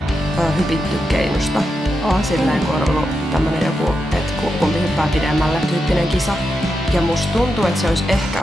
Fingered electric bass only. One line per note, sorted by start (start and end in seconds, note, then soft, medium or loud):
0.09 0.28 G1 medium
0.34 0.53 G1 medium
0.59 0.78 G1 medium
0.84 1.03 C#2 medium
1.10 1.48 D2 medium
1.60 1.98 D3 medium
2.11 2.30 C2 medium
2.35 2.55 C2 medium
2.61 2.80 C#2 medium
2.86 3.05 D2 medium
3.11 3.49 D2 medium
3.61 3.99 D3 medium
4.12 4.31 G1 medium
4.37 4.56 G1 medium
4.63 4.82 G1 medium
4.89 5.07 C#2 medium
5.13 5.50 D2 loud
5.63 6.00 D3 medium
6.12 6.31 C2 loud
6.39 6.57 C2 medium
6.64 6.83 C2 medium
6.88 7.07 G1 medium
7.13 7.51 G1 medium
7.64 8.01 G2 loud
8.13 8.28 C2 loud
8.37 8.41 A2 medium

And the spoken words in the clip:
ö, hypitty keinusta. Okei. Silleen, kun on ollut tämmöinen joku, että ku- kumpi hyppää pidemmälle tyyppinen kisa. Ja musta tuntuu, että se olisi ehkä